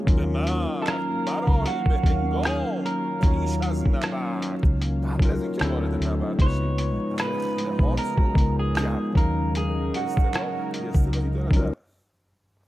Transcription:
Already playing: F#3 A#3
0.05 D#2 D#3 F#3 C#4 D#4 F5, kick, closed hi-hat
0.10 F4 A#4
0.47 closed hi-hat
0.82 A4, finger snap
0.87 A#4, cross-stick, closed hi-hat
1.27 closed hi-hat
1.47 C#2, kick
1.66 F#4, closed hi-hat
1.86 kick
2.02 D#2 F#3 C#4 D#4, kick
2.06 A#4 F5, closed hi-hat
2.44 G#4, finger snap, cross-stick, closed hi-hat
2.86 A#4, closed hi-hat
3.20 D#2 F#3 C#4 D#4, kick, closed hi-hat
3.26 F4 C#5
3.62 closed hi-hat
3.86 kick
4.02 finger snap, cross-stick, closed hi-hat
4.42 closed hi-hat
4.63 C#2, kick
4.82 closed hi-hat
5.18 F#3 C#4 D#4, kick
5.22 F4 A#4, closed hi-hat
5.58 D2 D3 F#3 A3 C4 D4 E4, finger snap, cross-stick
5.62 E4 A4, closed hi-hat
6.00 D2, closed hi-hat
6.37 C#2 C#3 F3 G#3 B3 D#4, kick, closed hi-hat
6.42 F4 B4 C#5
6.78 closed hi-hat
7.18 B4, finger snap, cross-stick, closed hi-hat
7.58 closed hi-hat
7.79 B1, kick
7.97 A#4, closed hi-hat
8.18 kick
8.34 C#2 G#3 B3 D#4, kick, closed hi-hat
8.39 F4 A#4
8.59 G#4
8.75 finger snap, cross-stick, closed hi-hat
9.13 D#2 F#3 C#4 D#4 A#4, kick
9.17 A#4 F5, closed hi-hat
9.55 G#4, closed hi-hat
9.94 F#4, closed hi-hat
10.17 kick
10.33 finger snap, cross-stick, closed hi-hat
10.74 closed hi-hat
10.94 C#2, kick
11.13 closed hi-hat
11.49 F3 C#4 D#4, kick, closed hi-hat
11.55 F#3 F4 A#4

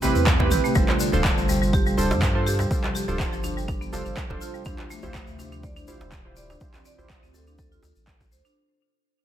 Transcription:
Already playing: C3 G4 B4
0.02 A1 C4 E4 G4 B4, djembe slap, shaker
0.15 E2, shaker
0.26 kick, clap, shaker
0.40 C4 E4 G4 B4, kick, djembe slap
0.51 A1 G4, mid tom, shaker
0.64 A3, shaker
0.75 G1 G3 D4 F4 A4 C5, kick, shaker
0.88 clap, djembe slap
1.00 D3, shaker
1.12 D1 D4 F4 A4 C5, djembe tone, shaker
1.24 D3, kick, clap, shaker
1.37 G1, shaker
1.49 G3, djembe tone, shaker
1.62 G3, shaker
1.73 G4, kick, shaker
1.86 G3, shaker
1.98 D1 D4 F4 A4 C5, djembe tone, shaker
2.11 G2, djembe slap, shaker
2.22 kick, clap, djembe tone, shaker
2.35 D4 F4 A4 C5
2.47 G4, shaker
2.59 G3, djembe slap, shaker
2.71 D4 F4 G4 A4 C5, kick, shaker
2.84 F3, clap, djembe slap
2.95 G4, shaker
3.08 D1 D4 F4 A4 C5, djembe tone, shaker
3.20 kick, clap, shaker
3.33 G1 F3, shaker
3.44 D4, djembe tone, shaker
3.57 G3, shaker
3.68 D4, kick, djembe tone, shaker
3.81 B3, shaker
3.93 F1 D4 F4 A4 C5, djembe slap, shaker
4.06 G1, shaker
4.17 kick, clap, shaker
4.30 F1 D4 F4 A4 C5, kick, djembe slap
4.41 F4, shaker
4.54 G3, shaker
4.65 D2 C3 F3 D4 E4 F4 G4 C5 E5, kick, shaker
4.78 clap, djembe slap
4.90 A3, shaker
5.02 A1 E4 F4 G4 C5, djembe tone, shaker
5.14 A3, kick, clap, shaker
5.27 D2, shaker
5.39 D4, djembe tone, shaker
5.52 D4, shaker
5.63 D5, kick, shaker
5.76 D4, shaker
5.88 A1 E4 F4 G4 C5, djembe tone, shaker
6.01 D1, djembe slap, shaker
6.12 kick, clap, djembe tone, shaker
6.25 E4 F4 G4 C5
6.36 D5, shaker
6.50 D4, djembe slap, shaker
6.60 E4 F4 G4 C5, kick, shaker
6.74 C4, clap, djembe slap, shaker
6.85 D5, shaker
6.98 A1 E4 F4 G4 C5, djembe tone, shaker
7.10 kick, clap, shaker
7.23 D2 C4, shaker
7.34 A4, djembe tone, shaker
7.47 D4, shaker
7.58 A4, kick, djembe tone, shaker
7.72 F4, shaker
7.83 D2, djembe slap, shaker
7.96 A1, shaker
8.07 kick, clap, shaker
8.20 kick, djembe slap, shaker
8.32 D2 C5, shaker
8.45 D4, shaker

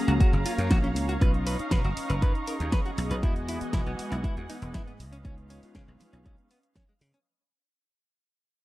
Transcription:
Already playing: F#3 A#3 C#4 G#4 F5 A#5
0.08 C#2 F#4, closed hi-hat
0.20 F#4, muted slap bass stroke, kick, closed hi-hat
0.33 F#1, closed hi-hat
0.45 A#3 C#4 F4 C#5 F5, open hi-hat
0.58 F#2, closed hi-hat
0.71 A#1 F#4, kick, snare, closed hi-hat
0.84 C#4, closed hi-hat
0.96 C#2, open hi-hat
1.09 F#4, closed hi-hat
1.21 B1 C#4 D#4 F4 B4 D#5 A#5 C#6, kick, closed hi-hat
1.34 closed hi-hat
1.47 B4, open hi-hat
1.59 C#4 D#4 F5, muted slap bass stroke, closed hi-hat
1.71 B2 B4, kick, snare, closed hi-hat
1.84 F#1 F#4, closed hi-hat
1.97 open hi-hat
2.10 F#1 B4, closed hi-hat
2.22 F#2 B4, kick, closed hi-hat
2.35 closed hi-hat
2.47 C#4 D#4 G#4 A#4, open hi-hat
2.60 D#2, closed hi-hat
2.72 B4, kick, snare, closed hi-hat
2.86 F#4, closed hi-hat
2.98 B1, open hi-hat
3.11 B1 B4, closed hi-hat
3.22 E2 E3 G#3 B3 E4 F#4 D#5 F#5 G#5, kick, closed hi-hat
3.36 closed hi-hat
3.49 E4, open hi-hat
3.60 G#3 B3 F#4 D#5, muted slap bass stroke, closed hi-hat
3.73 E1 E4, kick, snare, closed hi-hat
3.86 B1 B3, closed hi-hat
3.99 open hi-hat
4.12 B1 E4, closed hi-hat
4.24 E4, kick, closed hi-hat
4.37 E2, closed hi-hat
4.49 G#3 B3 D#4 B4 D#5, open hi-hat
4.62 E1, closed hi-hat
4.74 G#2 E4, kick, snare, closed hi-hat
4.87 B3, closed hi-hat
5.00 C#2 C#4 B4 F5, open hi-hat
5.12 C#4, closed hi-hat
5.24 C#2 G#3 B3 C#4 D#4 F4, kick, closed hi-hat
5.38 closed hi-hat
5.50 C#4, open hi-hat
5.62 G#3 B3 D#4 F4, muted slap bass stroke, open hi-hat
5.75 C#3 C#4, kick, snare, closed hi-hat
5.88 B1 G#3, closed hi-hat
6.00 muted slap bass stroke, snare, open hi-hat
6.13 B1 C#4, closed hi-hat
6.26 B1 C#4, kick, closed hi-hat
6.38 closed hi-hat
6.51 B3, open hi-hat
6.63 closed hi-hat
6.76 C#4, kick, snare, closed hi-hat
6.89 G#3, closed hi-hat
7.01 C#3, open hi-hat
7.14 C#4, closed hi-hat

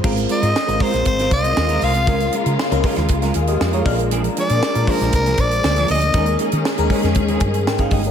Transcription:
0.03 G#1 G#3 C4 F4 A#4, kick, crash
0.17 muted clean electric guitar stroke, closed hi-hat
0.29 G#3 C4 F4 A#4 D#5, closed hi-hat
0.42 G#2 G#3 C4 F4 A#4, closed hi-hat
0.55 muted clean electric guitar stroke, snare
0.67 G#1 G#3 C4 F4 A#4, muted clean electric guitar stroke, closed hi-hat
0.79 G#3 C4 F4 A#4 C5, kick, open hi-hat
0.93 A#1 G#3 C4 F4 A#4, snare, closed hi-hat
1.05 G#1 C5, kick, closed hi-hat
1.19 G#3 C4 F4 A#4, snare, closed hi-hat
1.31 C2 D#5, kick, closed hi-hat
1.44 muted clean electric guitar stroke, closed hi-hat
1.57 D#2, muted clean electric guitar stroke, snare
1.69 G#3 C4 F4 A#4, closed hi-hat
1.81 C2 G#3 C4 F4 A#4 F5, open hi-hat
1.94 muted clean electric guitar stroke, closed hi-hat
2.07 C#2 C#3 G#3 A#3 C#4 F4 A#4, kick, closed hi-hat
2.20 muted clean electric guitar stroke, closed hi-hat
2.32 G#3 C#4 F4 A#4, closed hi-hat
2.46 C#3 G#3 C#4 F4 A#4, closed hi-hat
2.59 snare
2.71 C#2 G#3 C#4 F4 A#4, muted clean electric guitar stroke, closed hi-hat
2.84 G#3 C#4 F4 A#4, kick, open hi-hat
2.96 D#2 G#3 C#4 F4, snare, closed hi-hat
3.08 C#2, muted clean electric guitar stroke, kick, closed hi-hat
3.22 G#3 C#4 F4 A#4, snare, closed hi-hat
3.34 D#2 G#4 F5, muted clean electric guitar stroke, closed hi-hat
3.47 G4 D#5, muted clean electric guitar stroke, closed hi-hat
3.61 F2, muted clean electric guitar stroke, snare
3.73 G#3 C#4 F4 A#4 C#5, closed hi-hat
3.85 A#1 G#3 A#3 D4 F4 G#4 A#4, kick, open hi-hat
3.99 muted clean electric guitar stroke, closed hi-hat
4.11 F3 A#3 D4 G#4, closed hi-hat
4.24 muted clean electric guitar stroke, closed hi-hat
4.37 F3 A#3 D4 G#4 D5, closed hi-hat
4.49 A#2 F3 A#3 D4 G#4, closed hi-hat
4.63 snare
4.74 A#2 G#3 D4 F4 A#4, muted clean electric guitar stroke, closed hi-hat
4.87 F3 G#3 A#3 D4 F4 G#4 A#4 C5, kick, open hi-hat
5.00 A#1 F3 A#3 D4 G#4, snare, closed hi-hat
5.13 C2 A#4, kick, closed hi-hat
5.26 F3 A#3 D4 G#4, closed hi-hat
5.37 A#1 D5, kick, closed hi-hat
5.51 muted clean electric guitar stroke, closed hi-hat
5.64 D2, muted clean electric guitar stroke, snare
5.76 F3 A#3 D4 G#4, closed hi-hat
5.88 D2 F3 A#3 D4 G#4 D#5, open hi-hat
6.01 muted clean electric guitar stroke, closed hi-hat
6.14 D#2 D#3 G#3 C#4 D#4 G#4 A#4, kick, closed hi-hat
6.26 muted clean electric guitar stroke, closed hi-hat
6.39 G#3 C#4 D#4 G#4, closed hi-hat
6.52 D#3 G#3 C#4 D#4 G#4, closed hi-hat
6.65 snare
6.77 D#2 G#3 C#4 D#4 A#4, muted clean electric guitar stroke, closed hi-hat
6.90 G#3 C#4 D#4 G#4 A#4, kick, open hi-hat
7.03 F2 G#3 C#4 D#4 G#4, snare, closed hi-hat
7.15 D#2, kick, closed hi-hat
7.28 G#3 C#4 D#4 G#4, closed hi-hat
7.40 G2, kick, closed hi-hat
7.54 muted clean electric guitar stroke, closed hi-hat
7.67 G#2 A#4 G5, muted clean electric guitar stroke, snare
7.78 G#3 C#4 D#4 G#4 F5, kick, closed hi-hat
7.91 G1 G#3 C#4 D#4 G4 G#4 D#5, kick, open hi-hat
8.04 C#4 A#4, muted clean electric guitar stroke, closed hi-hat

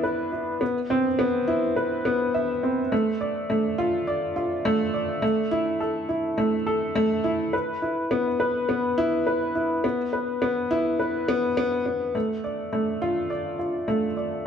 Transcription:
Already playing: B3 D4 E4 B4
0.03 B4
0.32 E4
0.61 B3
0.90 C4
1.19 B3
1.48 E4
1.76 B4
2.05 B3
2.34 E5
2.63 C4
2.92 A3
3.21 D5
3.50 A3
3.78 F4
4.07 D5
4.36 F4
4.65 A3
4.94 D5
5.22 A3
5.51 E4
5.80 A4
6.09 E4
6.38 A3
6.67 A4
6.95 A3
7.24 E4
7.53 B4
7.82 E4
8.11 B3
8.40 B4
8.69 B3
8.98 E4
9.27 B4
9.55 E4
9.84 B3
10.13 B4
10.42 B3
10.71 E4
10.99 B4
11.29 B3
11.57 B3
11.86 B3
12.15 A3
12.44 D5
12.73 A3
13.02 F4
13.30 D5
13.59 F4
13.88 A3
14.17 D5

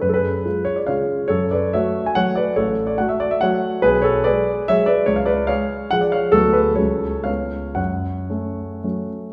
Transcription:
0.01 F#2 B4
0.09 A4
0.14 G#4 B4
0.45 G#3 F4
0.65 C#5
0.76 D5
0.87 C#3 G#3 F4 C#5 F5
1.28 F#2 A4 C#5
1.51 B4 D5
1.73 A3 F#4 C#5 E5
2.06 G#5
2.15 F#3 A3 F#4 C#5 F#5
2.36 B4 D5
2.56 A1 A4 C#5
2.87 D5
2.98 A3 F#4 F#5
3.09 E5
3.20 D5
3.31 E5
3.41 F#3 A3 F#4 C#5 F#5
3.82 B1 G#4 B4
4.02 A4 C#5
4.24 G#3 G#4 B4 D5
4.68 F#3 G#3 G#4 C#5 E5
4.86 B4 D5
5.06 C#2 C#5
5.16 F5
5.26 B4 D5
5.47 G#3 G#4 C#5 F5
5.91 F3 G#3 G#4 F#5
6.01 D5
6.12 C#5 F5
6.32 D2 F#3 B3 F#4 A4
6.53 G#4 B4
6.76 C#2 F#3 A3 C#4 A4 C#5
7.24 C#2 G#3 B3 C#4 C#5 F5
7.75 F#2 C#5 F#5
8.30 A3 C#4
8.84 F#3 A3 C#4

